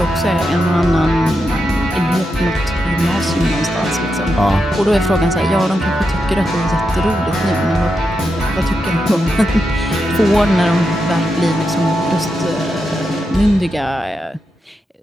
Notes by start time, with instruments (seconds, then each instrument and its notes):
Already playing: fretless electric bass E1, transistor combo organ E4 B4 E5
0.00 overdriven electric guitar E2 E3
0.18 tambourine
0.38 fretless electric bass F#1, overdriven electric guitar F#2 F#3, snare, tambourine, crash
0.61 tambourine
0.83 kick, crash
1.04 fretless electric bass A1, overdriven electric guitar A2 A3, kick
1.26 fretless electric bass E1, overdriven electric guitar E2, snare, tambourine, crash
1.47 fretless electric bass C#2, overdriven electric guitar C#3 C#4, kick, tambourine
1.69 kick, tambourine, crash
1.90 fretless electric bass B1, overdriven electric guitar B2 B3, tambourine
2.12 muted fretless electric bass stroke, muted overdriven electric guitar stroke, snare, tambourine, crash
2.33 fretless electric bass A1, overdriven electric guitar A2 A3, kick, tambourine
2.55 fretless electric bass C#2, overdriven electric guitar C#3 C#4, kick, tambourine, crash
2.77 kick, tambourine
2.97 fretless electric bass E1, overdriven electric guitar E2 E3, snare, tambourine
3.09 snare
3.18 snare, tambourine
3.29 snare
3.40 fretless electric bass A1, overdriven electric guitar A2 A3, transistor combo organ E4, kick, crash
3.45 transistor combo organ A4 C#5
3.83 fretless electric bass B1, overdriven electric guitar B2 B3, snare, crash
4.26 kick, crash
4.50 fretless electric bass D2, overdriven electric guitar D3 D4, kick
4.72 fretless electric bass A1, overdriven electric guitar A2, snare, crash
4.94 fretless electric bass F#2, overdriven electric guitar F#3 F#4, kick
5.16 kick, crash
5.36 fretless electric bass E2, overdriven electric guitar E3 E4
5.58 muted overdriven electric guitar stroke, muted fretless electric bass stroke, snare, crash
5.80 fretless electric bass D2, overdriven electric guitar D3 D4
6.02 fretless electric bass C#2, overdriven electric guitar C#3 C#4, kick, crash
6.23 kick
6.43 fretless electric bass A1, overdriven electric guitar A2 A3, transistor combo organ F#5, snare, crash
6.57 transistor combo organ G#5
6.67 kick
6.75 transistor combo organ A5
6.89 fretless electric bass E1, overdriven electric guitar E2 E3, transistor combo organ E4 B4, kick, tambourine, crash
6.93 transistor combo organ E5
7.10 tambourine
7.31 fretless electric bass F#1, overdriven electric guitar F#2 F#3, snare, tambourine, crash
7.54 tambourine
7.75 kick, crash
7.97 fretless electric bass A1, overdriven electric guitar A2 A3, kick
8.19 fretless electric bass E1, overdriven electric guitar E2, snare, tambourine, crash
8.40 fretless electric bass C#2, overdriven electric guitar C#3 C#4, kick, tambourine
8.62 kick, tambourine, crash
8.84 fretless electric bass B1, overdriven electric guitar B2 B3, tambourine
9.06 muted overdriven electric guitar stroke, muted fretless electric bass stroke, snare, tambourine, crash
9.27 fretless electric bass A1, overdriven electric guitar A2 A3, kick, tambourine
9.48 fretless electric bass C#2, overdriven electric guitar C#3 C#4, kick, crash
9.70 kick
9.91 fretless electric bass E1, overdriven electric guitar E2 E3, snare, tambourine, crash
10.13 snare
10.24 snare
10.34 fretless electric bass A1, overdriven electric guitar A3 C#4 E4, transistor combo organ E4 A4 C#5, kick, crash, tambourine
10.38 overdriven electric guitar A4
10.56 snare
10.65 snare
10.72 snare
10.82 snare
10.91 snare
10.99 snare
11.08 snare
11.16 snare
11.25 snare
11.33 snare
11.41 snare
11.49 snare
11.59 snare
11.66 snare
11.75 snare
11.84 snare
11.92 snare
12.00 snare
12.09 snare
12.17 snare
12.25 snare
12.33 snare
12.41 snare
12.49 snare
12.58 snare
12.67 snare
12.75 snare
12.84 snare
12.92 snare
13.01 snare
13.10 snare
13.34 kick, crash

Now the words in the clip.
också en och annan elev på något gymnasium någonstans. Liksom. ja, Och då är frågan så här, ja, de kanske tycker att det är jätteroligt nu, men vad, vad tycker de om en, två år när de väl blir liksom röstmyndiga